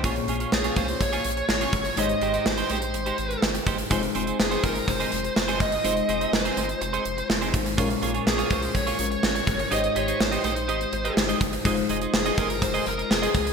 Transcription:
<<
  \new Staff \with { instrumentName = "Lead electric guitar" } { \time 4/4 \key bes \dorian \tempo 4 = 124 r4 aes'8 c''8 des''4 des''4 | ees''4 c''8 c''4. r4 | r4 aes'8 bes'8 c''4 c''8 ees''8~ | ees''4 c''4 c''4 r4 |
r4 aes'8 c''8 des''4 des''4 | ees''8 des''8 c''8 c''4. r4 | r4 aes'8 bes'8 c''8 bes'8 aes'4 | }
  \new Staff \with { instrumentName = "Clean electric guitar" } { \time 4/4 \key bes \dorian <des' f' aes' des''>16 r16 <des' f' aes' des''>16 <des' f' aes' des''>16 r16 <des' f' aes' des''>16 <des' f' aes' des''>16 r8 <des' f' aes' des''>16 r8. <des' f' aes' des''>16 r8 | <aes ees' g' c''>16 r16 <aes ees' g' c''>16 <aes ees' g' c''>16 r16 <aes ees' g' c''>16 <aes ees' g' c''>16 r8 <aes ees' g' c''>16 r4 <aes ees' g' c''>16 r16 | <c' ees' aes' c''>16 r16 <c' ees' aes' c''>16 <c' ees' aes' c''>16 r16 <c' ees' aes' c''>16 <c' ees' aes' c''>16 r8 <c' ees' aes' c''>16 r8. <c' ees' aes' c''>16 r8 | <c' ees' aes' c''>16 r16 <c' ees' aes' c''>16 <c' ees' aes' c''>16 r16 <c' ees' aes' c''>16 <c' ees' aes' c''>16 r8 <c' ees' aes' c''>16 r8. <c' ees' aes' c''>16 r8 |
<bes f' aes' des''>16 r16 <bes f' aes' des''>16 <bes f' aes' des''>16 r16 <bes f' aes' des''>16 <bes f' aes' des''>16 r8 <bes f' aes' des''>16 r4. | <ees' g' c'' ees''>16 r16 <ees' g' c'' ees''>16 <ees' g' c'' ees''>16 r16 <ees' g' c'' ees''>16 <ees' g' c'' ees''>16 r16 <ees' g' c'' ees''>16 r8 <ees' g' c'' ees''>16 r16 <ees' g' c'' ees''>16 r8 | <ees' aes' c'' ees''>16 r16 <ees' aes' c'' ees''>16 <ees' aes' c'' ees''>16 r16 <ees' aes' c'' ees''>16 <ees' aes' c'' ees''>16 r8 <ees' aes' c'' ees''>16 r8. <ees' aes' c'' ees''>16 r8 | }
  \new Staff \with { instrumentName = "FM electric piano" } { \time 4/4 \key bes \dorian <bes f' aes' c'' des''>1 | <aes ees' g' c''>1 | <aes ees' f' c''>1 | <aes ees' f' c''>2.~ <aes ees' f' c''>8 <aes ees' f' c''>8 |
<aes des' f' bes'>2~ <aes des' f' bes'>8 <aes des' f' bes'>4. | <aes ees' g' c''>2. <aes ees' g' c''>4 | <aes ees' f' c''>1 | }
  \new Staff \with { instrumentName = "FM electric piano" } { \clef bass \time 4/4 \key bes \dorian bes,4. r2 r8 | aes,4. r2 r8 | r1 | r1 |
bes,4. r2 r8 | aes,4. r2 r8 | r1 | }
  \new Staff \with { instrumentName = "Analog synth bass" } { \clef bass \time 4/4 \key bes \dorian bes,,8 bes,,8 bes,,8 c,8 bes,,8 bes,,8 aes,,8 g,,8 | aes,,8 aes,,8 aes,,8 bes,,8 aes,,8 aes,,8 g,,8 g,,8 | f,,8 f,,8 f,,8 g,,8 f,,8 f,,8 f,,8 g,,8 | f,,8 f,,8 f,,8 g,,8 f,,8 f,,8 f,,8 aes,,8 |
bes,,8 bes,,8 bes,,8 c,8 bes,,8 bes,,8 aes,,8 g,,8 | aes,,8 aes,,8 aes,,8 bes,,8 aes,,8 aes,,8 g,,8 g,,8 | f,,8 f,,8 f,,8 g,,8 f,,8 f,,8 f,,8 des,8 | }
  \new DrumStaff \with { instrumentName = "Drums" } \drummode { \time 4/4 <hh bd>16 hh16 hh16 hh16 sn16 hh16 <hh bd>16 hh16 <hh bd>16 hh16 hh16 hh16 sn16 hh16 <hh bd>16 hh16 | hh16 hh16 hh16 hh16 sn16 hh16 hh16 hh16 hh16 hh16 hh16 hh16 sn16 hh16 <hh bd>16 hh16 | <hh bd>16 hh16 hh16 hh16 sn16 hh16 <hh bd>16 hh16 <hh bd>16 hh16 hh16 hh16 sn16 hh16 <hh bd>16 hh16 | hh16 hh16 hh16 hh16 sn16 hh16 hh16 hh16 hh16 hh16 hh16 hh16 sn16 hh16 <hh bd>16 hh16 |
<hh bd>16 hh16 hh16 hh16 sn16 hh16 <hh bd>16 hh16 <hh bd>16 hh16 hh16 hh16 sn16 hh16 <hh bd>16 hh16 | hh16 hh16 hh16 hh16 sn16 hh16 hh16 hh16 hh16 hh16 hh16 hh16 sn16 hh16 <hh bd>16 hh16 | <hh bd>16 hh16 hh16 hh16 sn16 hh16 <hh bd>16 hh16 <hh bd>16 hh16 hh16 hh16 sn16 hh16 <hh bd>16 hh16 | }
>>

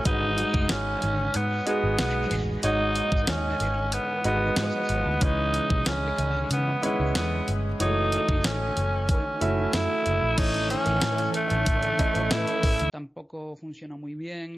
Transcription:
<<
  \new Staff \with { instrumentName = "Analog synth pad" } { \time 4/4 \key gis \phrygian \tempo 4 = 93 r1 | r1 | r1 | r1 |
<e a' cis'' a''>1 | }
  \new Staff \with { instrumentName = "Grand piano" } { \time 4/4 \key gis \phrygian <gis, gis dis' fis' b'>4. r4 <gis dis' fis' gis'>4. | <gis, gis dis' fis' cis''>4. r4 <gis dis' fis' b'>4. | <cis e gis cis' b'>4. r4 <gis cis' e' b'>4. | <e gis a fis' cis''>4. r4 <a e' fis' e''>4. |
<a, e a cis' cis''>4. r4 <a cis' e' dis''>4. | }
  \new Staff \with { instrumentName = "Tenor saxophone" } { \time 4/4 \key gis \phrygian dis'4 cis'4 b8 b8 b8 r8 | dis'4 cis'4 b8 b8 b4 | dis'4 cis'4 b8 b8 b8 r8 | dis'4 cis'4 cis'4 e'4 |
dis'8 cis'4 a4. e'4 | }
  \new Staff \with { instrumentName = "Picked electric bass" } { \clef bass \time 4/4 \key gis \phrygian gis,,8. fis,,16 gis,,8 gis,,8 gis,8 r16 gis,,16 b,,8 a,,8 | gis,,8. gis,,16 dis,8 gis,,8. r16 gis,,8 gis,16 r16 gis,,16 d,16 | cis,8. b,,16 cis,8 cis,8 cis8 r16 cis,16 e,8 g,,8 | fis,,8. fis,,16 a,,8 fis,,8. r16 fis,,8 fis,16 r16 fis,,16 ais,,16 |
a,,8. a,,16 a,8 r16 a,,16 a,8 r16 a,,16 a,16 r16 a,,16 d,16 | }
  \new DrumStaff \with { instrumentName = "Drums" } \drummode { \time 4/4 <hh bd>8 hh16 bd16 <hh sn>8 hh8 hh8 hh8 <hh sn>8 hh8 | hh8 hh16 bd16 <hh sn>8 hh8 hh8 hh8 <hh sn>8 hh8 | <hh bd>8 hh16 bd16 <hh sn>8 hh8 hh8 hh8 <hh sn>8 hh8 | hh8 hh16 bd16 <hh sn>8 hh8 <hh bd>8 hh8 <hh sn>8 hh8 |
<cymc hh bd>16 hh16 hh16 hh16 <hh sn>16 hh16 hh16 hh16 <hh bd>16 hh16 <hh bd>16 hh16 <hh sn>16 hh16 <hho bd>16 hh16 | }
>>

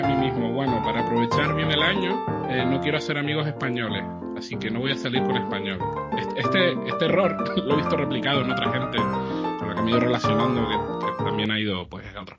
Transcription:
<<
  \new Staff \with { instrumentName = "Upright piano" } { \time 2/4 \key bes \major \tempo 4 = 94 <f' f''>16 <g' g''>8. <a' a''>16 <bes' bes''>16 <a' a''>16 <bes' bes''>16 | <c'' c'''>16 <d'' d'''>8 <c'' c'''>16 <bes' bes''>16 <a' a''>8 <g' g''>16 | <f' f''>2~ | <f' f''>4 r4 |
<g' g''>16 <a' a''>8. <bes' bes''>16 <c'' c'''>16 <a' a''>16 <bes' bes''>16 | <d'' d'''>16 <c'' c'''>8 <d'' d'''>8 <e'' e'''>16 <d'' d'''>8 | <c'' c'''>16 <d'' d'''>8. <ees'' ees'''>16 <f'' f'''>16 <d'' d'''>16 <ees'' ees'''>16 | <c'' c'''>16 <bes' bes''>8 <a' a''>8 <c'' c'''>16 <ees'' ees'''>8 |
<d'' d'''>16 <c'' c'''>8 <bes' bes''>8 <c'' c'''>16 <bes' bes''>8 | }
  \new Staff \with { instrumentName = "Upright piano" } { \clef bass \time 2/4 \key bes \major d,8 <f bes d'>8 d,8 <f bes d'>8 | <ees,, ees,>8 <ees,, ees,>8 <g c' g'>8 <ees,, ees,>8 | f,8 <bes d' f'>8 bes,8 <bes d' f'>8 | <f, a>8 <a c' f'>8 c,8 <a c' f'>8 |
<g, bes>8 <g bes d'>8 d,8 <g bes d'>8 | <c e'>8 <g bes e'>8 g,8 <g bes e'>8 | <f, a>8 <f a ees'>8 c,8 ces,8 | c,8 <f c' ees'>8 f,8 <f c' ees'>8 |
<d,, d,>8 <d,, d,>8 <f bes d'>8 <d,, d,>8 | }
>>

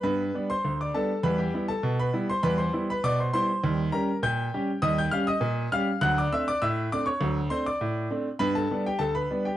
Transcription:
<<
  \new Staff \with { instrumentName = "Grand piano" } { \time 2/4 \key g \major \tempo 4 = 100 <b' b''>8. <c'' c'''>8 <d'' d'''>16 <a' a''>8 | <b' b''>16 <g' g''>8 <a' a''>8 <b' b''>8 <c'' c'''>16 | <b' b''>16 <c'' c'''>8 <b' b''>16 <d'' d'''>16 <c'' c'''>16 <c'' c'''>8~ | <c'' c'''>8 <bes' bes''>8 <g'' g'''>4 |
<ees'' ees'''>16 <g'' g'''>16 <f'' f'''>16 <ees'' ees'''>8. <f'' f'''>8 | <fis'' fis'''>16 <d'' d'''>16 <e'' e'''>16 <d'' d'''>16 <e'' e'''>8 <d'' d'''>16 <cis'' cis'''>16~ | <cis'' cis'''>8 <c'' c'''>16 <d'' d'''>8. r8 | <b' b''>16 <a' a''>8 <g' g''>16 <a' a''>16 <b' b''>8 <g' g''>16 | }
  \new Staff \with { instrumentName = "Grand piano" } { \time 2/4 \key g \major <g, b>8 <g b d'>8 d,8 <g b d'>8 | <e, g>8 <g b e'>8 b,8 <g b e'>8 | <e, g>8 <g b e'>8 b,8 <g b e'>8 | <ees, g>8 <g des' g'>8 bes,8 <g des' g'>8 |
<ees, g>8 <g des' g'>8 bes,8 <g des' g'>8 | <d, fis>8 <a c' d'>8 a,8 <a c' d'>8 | <d, fis>8 <a c' d'>8 a,8 <a c' d'>8 | <g, b>8 <g b d'>8 d,8 <g b d'>8 | }
>>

